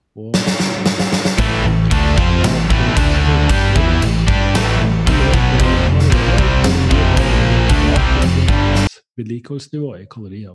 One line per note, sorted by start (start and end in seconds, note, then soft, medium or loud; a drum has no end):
0.34 snare medium
0.47 snare medium
0.60 snare medium
0.86 snare medium
0.99 snare medium
1.13 snare medium
1.25 snare medium
1.38 1.63 A1 medium
1.38 1.64 A2 medium
1.38 1.64 E3 medium
1.38 1.65 A3 loud
1.38 kick medium
1.38 crash medium
1.65 1.89 A1 medium
1.65 1.86 A2 medium
1.65 1.86 E3 medium
1.91 2.16 D2 medium
1.91 2.17 D3 medium
1.91 2.17 A3 loud
1.91 2.17 D4 loud
1.91 kick loud
1.91 crash medium
2.18 2.42 F2 medium
2.18 2.43 F3 medium
2.18 2.43 C4 medium
2.18 2.44 F4 loud
2.18 kick loud
2.43 2.68 A1 medium
2.43 2.65 A2 medium
2.43 2.65 E3 medium
2.43 snare loud
2.43 crash medium
2.70 2.94 A1 medium
2.70 2.96 A2 medium
2.70 2.96 E3 medium
2.70 2.96 A3 medium
2.70 kick loud
2.96 3.45 D2 medium
2.96 3.48 D3 medium
2.96 3.48 A3 loud
2.96 3.48 D4 loud
2.96 kick loud
2.96 crash medium
3.48 3.74 G2 medium
3.48 3.74 G3 medium
3.48 3.75 D4 medium
3.48 3.75 G4 loud
3.48 kick loud
3.48 crash medium
3.75 4.00 E2 medium
3.75 4.01 E3 medium
3.75 4.01 B3 medium
3.75 4.01 E4 loud
3.75 kick loud
4.01 4.26 A1 medium
4.01 4.23 A2 medium
4.01 4.23 E3 medium
4.01 crash medium
4.28 4.53 G2 medium
4.28 4.53 G3 medium
4.28 4.54 D4 loud
4.28 4.54 G4 medium
4.28 kick loud
4.54 4.78 A1 loud
4.54 4.80 A2 medium
4.54 4.81 E3 loud
4.54 4.81 A3 loud
4.54 snare loud
4.54 crash medium
4.80 5.05 A1 medium
4.80 5.02 A2 medium
4.80 5.02 E3 medium
5.07 5.31 C2 medium
5.07 5.33 C3 medium
5.07 5.33 G3 medium
5.07 5.34 C4 loud
5.07 kick loud
5.07 crash medium
5.33 5.58 B1 medium
5.33 5.59 B2 medium
5.33 5.59 F#3 loud
5.33 5.60 B3 loud
5.33 kick loud
5.59 5.84 F1 medium
5.59 5.85 F2 loud
5.59 5.85 C3 loud
5.59 5.86 F3 loud
5.59 kick loud
5.59 crash medium
5.86 6.10 F1 medium
5.86 6.07 F2 medium
5.86 6.07 C3 medium
5.99 snare soft
6.12 6.37 A#1 medium
6.12 6.37 A#2 loud
6.12 6.38 F3 loud
6.12 6.38 A#3 loud
6.12 kick loud
6.12 crash medium
6.38 6.63 C2 medium
6.38 6.63 C3 medium
6.38 6.64 G3 medium
6.38 6.64 C4 loud
6.38 kick loud
6.64 6.89 F1 medium
6.64 6.86 F2 medium
6.64 6.86 C3 medium
6.64 snare loud
6.64 crash medium
6.90 7.15 F1 medium
6.90 7.16 F2 medium
6.90 7.17 C3 medium
6.90 7.17 F3 medium
6.90 kick loud
7.17 7.66 A#1 loud
7.17 7.69 A#2 medium
7.17 7.69 F3 medium
7.17 7.70 A#3 loud
7.17 kick loud
7.17 crash medium
7.69 7.94 D2 medium
7.69 7.95 D3 medium
7.69 7.96 A3 loud
7.69 7.96 D4 loud
7.69 kick loud
7.69 crash medium
7.96 8.20 C2 medium
7.96 8.21 C3 medium
7.96 8.22 G3 loud
7.96 8.22 C4 medium
7.96 kick loud
8.22 8.46 F1 medium
8.22 8.43 F2 medium
8.22 8.43 C3 medium
8.22 crash medium
8.48 8.87 G1 medium
8.48 8.87 G2 medium
8.48 8.87 D3 medium
8.48 8.87 G3 medium
8.48 kick loud
8.75 snare medium